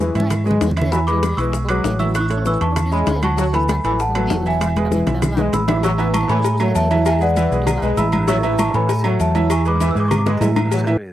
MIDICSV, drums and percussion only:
0, 0, Header, 1, 2, 480
1, 0, Start_track
1, 0, Key_signature, 3, "major"
1, 0, Tempo, 306279
1, 1440, Time_signature, 4, 2, 24, 8
1, 17203, End_track
2, 0, Start_track
2, 0, Title_t, "Drums"
2, 0, Note_on_c, 9, 60, 61
2, 6, Note_on_c, 9, 70, 70
2, 156, Note_off_c, 9, 60, 0
2, 162, Note_off_c, 9, 70, 0
2, 236, Note_on_c, 9, 70, 29
2, 240, Note_on_c, 9, 65, 64
2, 241, Note_on_c, 9, 60, 35
2, 312, Note_on_c, 9, 63, 93
2, 393, Note_off_c, 9, 70, 0
2, 397, Note_off_c, 9, 65, 0
2, 398, Note_off_c, 9, 60, 0
2, 469, Note_off_c, 9, 63, 0
2, 476, Note_on_c, 9, 64, 79
2, 477, Note_on_c, 9, 75, 65
2, 478, Note_on_c, 9, 60, 68
2, 480, Note_on_c, 9, 65, 89
2, 481, Note_on_c, 9, 70, 69
2, 633, Note_off_c, 9, 64, 0
2, 634, Note_off_c, 9, 60, 0
2, 634, Note_off_c, 9, 75, 0
2, 637, Note_off_c, 9, 65, 0
2, 638, Note_off_c, 9, 70, 0
2, 715, Note_on_c, 9, 60, 34
2, 724, Note_on_c, 9, 70, 27
2, 795, Note_on_c, 9, 64, 79
2, 872, Note_off_c, 9, 60, 0
2, 880, Note_off_c, 9, 70, 0
2, 951, Note_off_c, 9, 64, 0
2, 957, Note_on_c, 9, 65, 66
2, 957, Note_on_c, 9, 66, 70
2, 958, Note_on_c, 9, 60, 76
2, 958, Note_on_c, 9, 61, 89
2, 962, Note_on_c, 9, 70, 68
2, 1114, Note_off_c, 9, 60, 0
2, 1114, Note_off_c, 9, 61, 0
2, 1114, Note_off_c, 9, 65, 0
2, 1114, Note_off_c, 9, 66, 0
2, 1118, Note_on_c, 9, 64, 83
2, 1119, Note_off_c, 9, 70, 0
2, 1200, Note_on_c, 9, 75, 69
2, 1207, Note_on_c, 9, 65, 83
2, 1207, Note_on_c, 9, 70, 31
2, 1275, Note_off_c, 9, 64, 0
2, 1277, Note_on_c, 9, 64, 99
2, 1356, Note_off_c, 9, 75, 0
2, 1363, Note_off_c, 9, 65, 0
2, 1364, Note_off_c, 9, 70, 0
2, 1434, Note_off_c, 9, 64, 0
2, 1443, Note_on_c, 9, 60, 73
2, 1445, Note_on_c, 9, 63, 32
2, 1450, Note_on_c, 9, 70, 75
2, 1599, Note_off_c, 9, 60, 0
2, 1602, Note_off_c, 9, 63, 0
2, 1607, Note_off_c, 9, 70, 0
2, 1686, Note_on_c, 9, 63, 34
2, 1689, Note_on_c, 9, 65, 61
2, 1689, Note_on_c, 9, 70, 29
2, 1842, Note_off_c, 9, 63, 0
2, 1846, Note_off_c, 9, 65, 0
2, 1846, Note_off_c, 9, 70, 0
2, 1925, Note_on_c, 9, 63, 90
2, 1925, Note_on_c, 9, 65, 81
2, 1927, Note_on_c, 9, 60, 58
2, 1927, Note_on_c, 9, 75, 61
2, 1932, Note_on_c, 9, 70, 70
2, 2082, Note_off_c, 9, 63, 0
2, 2082, Note_off_c, 9, 65, 0
2, 2083, Note_off_c, 9, 75, 0
2, 2084, Note_off_c, 9, 60, 0
2, 2088, Note_off_c, 9, 70, 0
2, 2167, Note_on_c, 9, 65, 66
2, 2167, Note_on_c, 9, 70, 32
2, 2170, Note_on_c, 9, 63, 35
2, 2323, Note_off_c, 9, 65, 0
2, 2324, Note_off_c, 9, 70, 0
2, 2327, Note_off_c, 9, 63, 0
2, 2402, Note_on_c, 9, 60, 68
2, 2413, Note_on_c, 9, 70, 75
2, 2414, Note_on_c, 9, 63, 34
2, 2559, Note_off_c, 9, 60, 0
2, 2570, Note_off_c, 9, 70, 0
2, 2571, Note_off_c, 9, 63, 0
2, 2642, Note_on_c, 9, 65, 92
2, 2651, Note_on_c, 9, 75, 70
2, 2652, Note_on_c, 9, 70, 27
2, 2653, Note_on_c, 9, 63, 35
2, 2798, Note_off_c, 9, 65, 0
2, 2808, Note_off_c, 9, 70, 0
2, 2808, Note_off_c, 9, 75, 0
2, 2810, Note_off_c, 9, 63, 0
2, 2888, Note_on_c, 9, 60, 80
2, 2888, Note_on_c, 9, 61, 81
2, 2890, Note_on_c, 9, 63, 31
2, 2894, Note_on_c, 9, 70, 68
2, 3045, Note_off_c, 9, 60, 0
2, 3045, Note_off_c, 9, 61, 0
2, 3047, Note_off_c, 9, 63, 0
2, 3051, Note_off_c, 9, 70, 0
2, 3126, Note_on_c, 9, 70, 31
2, 3132, Note_on_c, 9, 63, 81
2, 3283, Note_off_c, 9, 70, 0
2, 3288, Note_off_c, 9, 63, 0
2, 3363, Note_on_c, 9, 70, 79
2, 3366, Note_on_c, 9, 75, 60
2, 3369, Note_on_c, 9, 60, 69
2, 3371, Note_on_c, 9, 65, 83
2, 3520, Note_off_c, 9, 70, 0
2, 3523, Note_off_c, 9, 75, 0
2, 3525, Note_off_c, 9, 60, 0
2, 3528, Note_off_c, 9, 65, 0
2, 3611, Note_on_c, 9, 60, 35
2, 3611, Note_on_c, 9, 70, 27
2, 3612, Note_on_c, 9, 63, 33
2, 3613, Note_on_c, 9, 65, 62
2, 3767, Note_off_c, 9, 70, 0
2, 3768, Note_off_c, 9, 60, 0
2, 3768, Note_off_c, 9, 63, 0
2, 3770, Note_off_c, 9, 65, 0
2, 3846, Note_on_c, 9, 70, 68
2, 3850, Note_on_c, 9, 63, 63
2, 3851, Note_on_c, 9, 60, 54
2, 4003, Note_off_c, 9, 70, 0
2, 4006, Note_off_c, 9, 63, 0
2, 4008, Note_off_c, 9, 60, 0
2, 4090, Note_on_c, 9, 60, 37
2, 4092, Note_on_c, 9, 65, 71
2, 4093, Note_on_c, 9, 63, 37
2, 4095, Note_on_c, 9, 70, 32
2, 4247, Note_off_c, 9, 60, 0
2, 4249, Note_off_c, 9, 63, 0
2, 4249, Note_off_c, 9, 65, 0
2, 4252, Note_off_c, 9, 70, 0
2, 4328, Note_on_c, 9, 65, 91
2, 4330, Note_on_c, 9, 60, 71
2, 4333, Note_on_c, 9, 70, 77
2, 4336, Note_on_c, 9, 75, 63
2, 4338, Note_on_c, 9, 63, 34
2, 4338, Note_on_c, 9, 64, 82
2, 4485, Note_off_c, 9, 65, 0
2, 4486, Note_off_c, 9, 60, 0
2, 4490, Note_off_c, 9, 70, 0
2, 4493, Note_off_c, 9, 75, 0
2, 4495, Note_off_c, 9, 63, 0
2, 4495, Note_off_c, 9, 64, 0
2, 4570, Note_on_c, 9, 70, 25
2, 4572, Note_on_c, 9, 60, 37
2, 4576, Note_on_c, 9, 63, 35
2, 4727, Note_off_c, 9, 70, 0
2, 4728, Note_off_c, 9, 60, 0
2, 4732, Note_off_c, 9, 63, 0
2, 4807, Note_on_c, 9, 70, 63
2, 4810, Note_on_c, 9, 60, 76
2, 4810, Note_on_c, 9, 61, 90
2, 4813, Note_on_c, 9, 63, 74
2, 4817, Note_on_c, 9, 65, 74
2, 4963, Note_off_c, 9, 70, 0
2, 4966, Note_off_c, 9, 60, 0
2, 4966, Note_off_c, 9, 61, 0
2, 4970, Note_off_c, 9, 63, 0
2, 4974, Note_off_c, 9, 65, 0
2, 5053, Note_on_c, 9, 70, 32
2, 5056, Note_on_c, 9, 63, 88
2, 5058, Note_on_c, 9, 65, 83
2, 5058, Note_on_c, 9, 75, 74
2, 5210, Note_off_c, 9, 70, 0
2, 5212, Note_off_c, 9, 63, 0
2, 5215, Note_off_c, 9, 65, 0
2, 5215, Note_off_c, 9, 75, 0
2, 5297, Note_on_c, 9, 70, 79
2, 5301, Note_on_c, 9, 60, 72
2, 5453, Note_off_c, 9, 70, 0
2, 5458, Note_off_c, 9, 60, 0
2, 5539, Note_on_c, 9, 70, 28
2, 5542, Note_on_c, 9, 63, 36
2, 5546, Note_on_c, 9, 65, 71
2, 5696, Note_off_c, 9, 70, 0
2, 5699, Note_off_c, 9, 63, 0
2, 5703, Note_off_c, 9, 65, 0
2, 5776, Note_on_c, 9, 70, 69
2, 5780, Note_on_c, 9, 75, 60
2, 5784, Note_on_c, 9, 60, 61
2, 5787, Note_on_c, 9, 63, 89
2, 5788, Note_on_c, 9, 65, 83
2, 5933, Note_off_c, 9, 70, 0
2, 5937, Note_off_c, 9, 75, 0
2, 5941, Note_off_c, 9, 60, 0
2, 5943, Note_off_c, 9, 63, 0
2, 5945, Note_off_c, 9, 65, 0
2, 6022, Note_on_c, 9, 70, 32
2, 6027, Note_on_c, 9, 63, 35
2, 6028, Note_on_c, 9, 65, 65
2, 6179, Note_off_c, 9, 70, 0
2, 6184, Note_off_c, 9, 63, 0
2, 6185, Note_off_c, 9, 65, 0
2, 6263, Note_on_c, 9, 70, 74
2, 6268, Note_on_c, 9, 60, 64
2, 6269, Note_on_c, 9, 63, 35
2, 6420, Note_off_c, 9, 70, 0
2, 6424, Note_off_c, 9, 60, 0
2, 6425, Note_off_c, 9, 63, 0
2, 6502, Note_on_c, 9, 63, 30
2, 6505, Note_on_c, 9, 70, 29
2, 6505, Note_on_c, 9, 75, 66
2, 6508, Note_on_c, 9, 65, 94
2, 6659, Note_off_c, 9, 63, 0
2, 6661, Note_off_c, 9, 70, 0
2, 6662, Note_off_c, 9, 75, 0
2, 6665, Note_off_c, 9, 65, 0
2, 6743, Note_on_c, 9, 60, 76
2, 6743, Note_on_c, 9, 61, 88
2, 6746, Note_on_c, 9, 70, 72
2, 6750, Note_on_c, 9, 63, 32
2, 6751, Note_on_c, 9, 66, 66
2, 6900, Note_off_c, 9, 60, 0
2, 6900, Note_off_c, 9, 61, 0
2, 6902, Note_off_c, 9, 70, 0
2, 6907, Note_off_c, 9, 63, 0
2, 6908, Note_off_c, 9, 66, 0
2, 6985, Note_on_c, 9, 70, 28
2, 7142, Note_off_c, 9, 70, 0
2, 7221, Note_on_c, 9, 63, 85
2, 7226, Note_on_c, 9, 75, 64
2, 7228, Note_on_c, 9, 60, 70
2, 7229, Note_on_c, 9, 65, 94
2, 7230, Note_on_c, 9, 70, 80
2, 7377, Note_off_c, 9, 63, 0
2, 7383, Note_off_c, 9, 75, 0
2, 7384, Note_off_c, 9, 60, 0
2, 7386, Note_off_c, 9, 65, 0
2, 7387, Note_off_c, 9, 70, 0
2, 7464, Note_on_c, 9, 60, 37
2, 7465, Note_on_c, 9, 63, 90
2, 7471, Note_on_c, 9, 70, 28
2, 7472, Note_on_c, 9, 65, 68
2, 7621, Note_off_c, 9, 60, 0
2, 7622, Note_off_c, 9, 63, 0
2, 7628, Note_off_c, 9, 65, 0
2, 7628, Note_off_c, 9, 70, 0
2, 7706, Note_on_c, 9, 60, 57
2, 7708, Note_on_c, 9, 70, 69
2, 7712, Note_on_c, 9, 63, 90
2, 7862, Note_off_c, 9, 60, 0
2, 7865, Note_off_c, 9, 70, 0
2, 7869, Note_off_c, 9, 63, 0
2, 7941, Note_on_c, 9, 60, 73
2, 7944, Note_on_c, 9, 64, 74
2, 7948, Note_on_c, 9, 70, 32
2, 7949, Note_on_c, 9, 65, 67
2, 8097, Note_off_c, 9, 60, 0
2, 8101, Note_off_c, 9, 64, 0
2, 8105, Note_off_c, 9, 65, 0
2, 8105, Note_off_c, 9, 70, 0
2, 8183, Note_on_c, 9, 60, 80
2, 8184, Note_on_c, 9, 65, 85
2, 8186, Note_on_c, 9, 75, 68
2, 8187, Note_on_c, 9, 70, 78
2, 8188, Note_on_c, 9, 64, 100
2, 8340, Note_off_c, 9, 60, 0
2, 8340, Note_off_c, 9, 65, 0
2, 8343, Note_off_c, 9, 75, 0
2, 8344, Note_off_c, 9, 70, 0
2, 8345, Note_off_c, 9, 64, 0
2, 8416, Note_on_c, 9, 61, 98
2, 8426, Note_on_c, 9, 64, 69
2, 8427, Note_on_c, 9, 70, 27
2, 8573, Note_off_c, 9, 61, 0
2, 8583, Note_off_c, 9, 64, 0
2, 8584, Note_off_c, 9, 70, 0
2, 8667, Note_on_c, 9, 65, 72
2, 8668, Note_on_c, 9, 70, 67
2, 8676, Note_on_c, 9, 64, 75
2, 8824, Note_off_c, 9, 65, 0
2, 8824, Note_off_c, 9, 70, 0
2, 8833, Note_off_c, 9, 64, 0
2, 8899, Note_on_c, 9, 61, 103
2, 8907, Note_on_c, 9, 65, 84
2, 8909, Note_on_c, 9, 70, 32
2, 8911, Note_on_c, 9, 64, 83
2, 8914, Note_on_c, 9, 75, 68
2, 9056, Note_off_c, 9, 61, 0
2, 9063, Note_off_c, 9, 65, 0
2, 9066, Note_off_c, 9, 70, 0
2, 9068, Note_off_c, 9, 64, 0
2, 9071, Note_off_c, 9, 75, 0
2, 9140, Note_on_c, 9, 56, 113
2, 9144, Note_on_c, 9, 68, 87
2, 9147, Note_on_c, 9, 70, 82
2, 9153, Note_on_c, 9, 63, 33
2, 9297, Note_off_c, 9, 56, 0
2, 9300, Note_off_c, 9, 68, 0
2, 9303, Note_off_c, 9, 70, 0
2, 9309, Note_off_c, 9, 63, 0
2, 9379, Note_on_c, 9, 68, 82
2, 9385, Note_on_c, 9, 70, 29
2, 9388, Note_on_c, 9, 63, 33
2, 9536, Note_off_c, 9, 68, 0
2, 9542, Note_off_c, 9, 70, 0
2, 9545, Note_off_c, 9, 63, 0
2, 9618, Note_on_c, 9, 68, 110
2, 9619, Note_on_c, 9, 56, 75
2, 9625, Note_on_c, 9, 75, 64
2, 9626, Note_on_c, 9, 70, 71
2, 9627, Note_on_c, 9, 63, 94
2, 9775, Note_off_c, 9, 68, 0
2, 9776, Note_off_c, 9, 56, 0
2, 9782, Note_off_c, 9, 75, 0
2, 9783, Note_off_c, 9, 63, 0
2, 9783, Note_off_c, 9, 70, 0
2, 9864, Note_on_c, 9, 56, 76
2, 9865, Note_on_c, 9, 63, 36
2, 9866, Note_on_c, 9, 70, 34
2, 10021, Note_off_c, 9, 56, 0
2, 10022, Note_off_c, 9, 63, 0
2, 10023, Note_off_c, 9, 70, 0
2, 10097, Note_on_c, 9, 63, 35
2, 10099, Note_on_c, 9, 56, 108
2, 10102, Note_on_c, 9, 68, 90
2, 10106, Note_on_c, 9, 70, 80
2, 10253, Note_off_c, 9, 63, 0
2, 10256, Note_off_c, 9, 56, 0
2, 10259, Note_off_c, 9, 68, 0
2, 10263, Note_off_c, 9, 70, 0
2, 10340, Note_on_c, 9, 75, 68
2, 10342, Note_on_c, 9, 63, 33
2, 10342, Note_on_c, 9, 70, 32
2, 10347, Note_on_c, 9, 68, 109
2, 10497, Note_off_c, 9, 75, 0
2, 10498, Note_off_c, 9, 63, 0
2, 10499, Note_off_c, 9, 70, 0
2, 10504, Note_off_c, 9, 68, 0
2, 10581, Note_on_c, 9, 63, 35
2, 10582, Note_on_c, 9, 70, 80
2, 10584, Note_on_c, 9, 56, 83
2, 10738, Note_off_c, 9, 63, 0
2, 10739, Note_off_c, 9, 70, 0
2, 10741, Note_off_c, 9, 56, 0
2, 10821, Note_on_c, 9, 70, 31
2, 10827, Note_on_c, 9, 68, 71
2, 10828, Note_on_c, 9, 56, 69
2, 10978, Note_off_c, 9, 70, 0
2, 10984, Note_off_c, 9, 56, 0
2, 10984, Note_off_c, 9, 68, 0
2, 11059, Note_on_c, 9, 70, 86
2, 11062, Note_on_c, 9, 75, 66
2, 11065, Note_on_c, 9, 68, 108
2, 11066, Note_on_c, 9, 56, 113
2, 11066, Note_on_c, 9, 63, 33
2, 11216, Note_off_c, 9, 70, 0
2, 11218, Note_off_c, 9, 75, 0
2, 11222, Note_off_c, 9, 63, 0
2, 11222, Note_off_c, 9, 68, 0
2, 11223, Note_off_c, 9, 56, 0
2, 11298, Note_on_c, 9, 63, 39
2, 11301, Note_on_c, 9, 70, 28
2, 11455, Note_off_c, 9, 63, 0
2, 11458, Note_off_c, 9, 70, 0
2, 11539, Note_on_c, 9, 70, 70
2, 11541, Note_on_c, 9, 56, 71
2, 11546, Note_on_c, 9, 63, 65
2, 11546, Note_on_c, 9, 68, 72
2, 11696, Note_off_c, 9, 70, 0
2, 11697, Note_off_c, 9, 56, 0
2, 11703, Note_off_c, 9, 63, 0
2, 11703, Note_off_c, 9, 68, 0
2, 11785, Note_on_c, 9, 70, 34
2, 11790, Note_on_c, 9, 63, 41
2, 11942, Note_off_c, 9, 70, 0
2, 11947, Note_off_c, 9, 63, 0
2, 12016, Note_on_c, 9, 56, 109
2, 12017, Note_on_c, 9, 68, 106
2, 12019, Note_on_c, 9, 75, 67
2, 12023, Note_on_c, 9, 70, 78
2, 12024, Note_on_c, 9, 63, 35
2, 12024, Note_on_c, 9, 64, 91
2, 12172, Note_off_c, 9, 56, 0
2, 12174, Note_off_c, 9, 68, 0
2, 12176, Note_off_c, 9, 75, 0
2, 12180, Note_off_c, 9, 70, 0
2, 12181, Note_off_c, 9, 63, 0
2, 12181, Note_off_c, 9, 64, 0
2, 12261, Note_on_c, 9, 70, 32
2, 12263, Note_on_c, 9, 63, 32
2, 12418, Note_off_c, 9, 70, 0
2, 12420, Note_off_c, 9, 63, 0
2, 12495, Note_on_c, 9, 63, 83
2, 12497, Note_on_c, 9, 56, 75
2, 12498, Note_on_c, 9, 70, 75
2, 12499, Note_on_c, 9, 68, 89
2, 12652, Note_off_c, 9, 63, 0
2, 12654, Note_off_c, 9, 56, 0
2, 12655, Note_off_c, 9, 70, 0
2, 12656, Note_off_c, 9, 68, 0
2, 12729, Note_on_c, 9, 56, 68
2, 12734, Note_on_c, 9, 70, 31
2, 12737, Note_on_c, 9, 75, 72
2, 12740, Note_on_c, 9, 68, 103
2, 12746, Note_on_c, 9, 63, 94
2, 12885, Note_off_c, 9, 56, 0
2, 12891, Note_off_c, 9, 70, 0
2, 12894, Note_off_c, 9, 75, 0
2, 12897, Note_off_c, 9, 68, 0
2, 12903, Note_off_c, 9, 63, 0
2, 12971, Note_on_c, 9, 56, 106
2, 12974, Note_on_c, 9, 70, 84
2, 12981, Note_on_c, 9, 68, 82
2, 12988, Note_on_c, 9, 63, 33
2, 13128, Note_off_c, 9, 56, 0
2, 13130, Note_off_c, 9, 70, 0
2, 13137, Note_off_c, 9, 68, 0
2, 13144, Note_off_c, 9, 63, 0
2, 13216, Note_on_c, 9, 68, 88
2, 13217, Note_on_c, 9, 70, 29
2, 13232, Note_on_c, 9, 63, 37
2, 13372, Note_off_c, 9, 68, 0
2, 13374, Note_off_c, 9, 70, 0
2, 13388, Note_off_c, 9, 63, 0
2, 13456, Note_on_c, 9, 70, 75
2, 13458, Note_on_c, 9, 68, 109
2, 13460, Note_on_c, 9, 56, 75
2, 13463, Note_on_c, 9, 63, 101
2, 13463, Note_on_c, 9, 75, 62
2, 13612, Note_off_c, 9, 70, 0
2, 13614, Note_off_c, 9, 68, 0
2, 13616, Note_off_c, 9, 56, 0
2, 13620, Note_off_c, 9, 63, 0
2, 13620, Note_off_c, 9, 75, 0
2, 13695, Note_on_c, 9, 70, 34
2, 13702, Note_on_c, 9, 56, 68
2, 13704, Note_on_c, 9, 63, 36
2, 13852, Note_off_c, 9, 70, 0
2, 13858, Note_off_c, 9, 56, 0
2, 13861, Note_off_c, 9, 63, 0
2, 13933, Note_on_c, 9, 56, 101
2, 13935, Note_on_c, 9, 68, 92
2, 13936, Note_on_c, 9, 70, 83
2, 13947, Note_on_c, 9, 63, 38
2, 14090, Note_off_c, 9, 56, 0
2, 14092, Note_off_c, 9, 68, 0
2, 14093, Note_off_c, 9, 70, 0
2, 14104, Note_off_c, 9, 63, 0
2, 14168, Note_on_c, 9, 68, 115
2, 14176, Note_on_c, 9, 70, 30
2, 14177, Note_on_c, 9, 75, 73
2, 14185, Note_on_c, 9, 63, 34
2, 14325, Note_off_c, 9, 68, 0
2, 14333, Note_off_c, 9, 70, 0
2, 14333, Note_off_c, 9, 75, 0
2, 14342, Note_off_c, 9, 63, 0
2, 14415, Note_on_c, 9, 56, 74
2, 14419, Note_on_c, 9, 70, 69
2, 14424, Note_on_c, 9, 63, 35
2, 14571, Note_off_c, 9, 56, 0
2, 14575, Note_off_c, 9, 70, 0
2, 14581, Note_off_c, 9, 63, 0
2, 14651, Note_on_c, 9, 56, 65
2, 14652, Note_on_c, 9, 68, 79
2, 14660, Note_on_c, 9, 63, 79
2, 14661, Note_on_c, 9, 70, 34
2, 14808, Note_off_c, 9, 56, 0
2, 14809, Note_off_c, 9, 68, 0
2, 14817, Note_off_c, 9, 63, 0
2, 14818, Note_off_c, 9, 70, 0
2, 14886, Note_on_c, 9, 56, 113
2, 14888, Note_on_c, 9, 68, 103
2, 14892, Note_on_c, 9, 75, 71
2, 14893, Note_on_c, 9, 70, 87
2, 14902, Note_on_c, 9, 63, 32
2, 15043, Note_off_c, 9, 56, 0
2, 15045, Note_off_c, 9, 68, 0
2, 15049, Note_off_c, 9, 75, 0
2, 15050, Note_off_c, 9, 70, 0
2, 15059, Note_off_c, 9, 63, 0
2, 15127, Note_on_c, 9, 70, 30
2, 15136, Note_on_c, 9, 63, 38
2, 15284, Note_off_c, 9, 70, 0
2, 15293, Note_off_c, 9, 63, 0
2, 15365, Note_on_c, 9, 56, 75
2, 15367, Note_on_c, 9, 68, 70
2, 15369, Note_on_c, 9, 70, 73
2, 15374, Note_on_c, 9, 63, 64
2, 15522, Note_off_c, 9, 56, 0
2, 15523, Note_off_c, 9, 68, 0
2, 15526, Note_off_c, 9, 70, 0
2, 15530, Note_off_c, 9, 63, 0
2, 15611, Note_on_c, 9, 63, 34
2, 15614, Note_on_c, 9, 70, 32
2, 15767, Note_off_c, 9, 63, 0
2, 15770, Note_off_c, 9, 70, 0
2, 15843, Note_on_c, 9, 75, 60
2, 15844, Note_on_c, 9, 68, 111
2, 15847, Note_on_c, 9, 56, 111
2, 15847, Note_on_c, 9, 63, 36
2, 15847, Note_on_c, 9, 64, 95
2, 15847, Note_on_c, 9, 70, 82
2, 15999, Note_off_c, 9, 75, 0
2, 16001, Note_off_c, 9, 68, 0
2, 16003, Note_off_c, 9, 56, 0
2, 16004, Note_off_c, 9, 63, 0
2, 16004, Note_off_c, 9, 64, 0
2, 16004, Note_off_c, 9, 70, 0
2, 16083, Note_on_c, 9, 63, 31
2, 16083, Note_on_c, 9, 64, 66
2, 16087, Note_on_c, 9, 70, 27
2, 16089, Note_on_c, 9, 60, 69
2, 16240, Note_off_c, 9, 63, 0
2, 16240, Note_off_c, 9, 64, 0
2, 16243, Note_off_c, 9, 70, 0
2, 16246, Note_off_c, 9, 60, 0
2, 16313, Note_on_c, 9, 63, 84
2, 16318, Note_on_c, 9, 66, 72
2, 16318, Note_on_c, 9, 68, 91
2, 16326, Note_on_c, 9, 70, 79
2, 16327, Note_on_c, 9, 56, 77
2, 16470, Note_off_c, 9, 63, 0
2, 16475, Note_off_c, 9, 66, 0
2, 16475, Note_off_c, 9, 68, 0
2, 16483, Note_off_c, 9, 70, 0
2, 16484, Note_off_c, 9, 56, 0
2, 16553, Note_on_c, 9, 63, 88
2, 16553, Note_on_c, 9, 68, 100
2, 16555, Note_on_c, 9, 75, 73
2, 16557, Note_on_c, 9, 70, 32
2, 16558, Note_on_c, 9, 56, 66
2, 16558, Note_on_c, 9, 61, 95
2, 16709, Note_off_c, 9, 63, 0
2, 16710, Note_off_c, 9, 68, 0
2, 16712, Note_off_c, 9, 75, 0
2, 16714, Note_off_c, 9, 56, 0
2, 16714, Note_off_c, 9, 61, 0
2, 16714, Note_off_c, 9, 70, 0
2, 16789, Note_on_c, 9, 63, 35
2, 16793, Note_on_c, 9, 56, 108
2, 16794, Note_on_c, 9, 68, 89
2, 16796, Note_on_c, 9, 70, 88
2, 16946, Note_off_c, 9, 63, 0
2, 16949, Note_off_c, 9, 56, 0
2, 16951, Note_off_c, 9, 68, 0
2, 16953, Note_off_c, 9, 70, 0
2, 17025, Note_on_c, 9, 63, 35
2, 17036, Note_on_c, 9, 70, 26
2, 17037, Note_on_c, 9, 68, 81
2, 17182, Note_off_c, 9, 63, 0
2, 17192, Note_off_c, 9, 70, 0
2, 17193, Note_off_c, 9, 68, 0
2, 17203, End_track
0, 0, End_of_file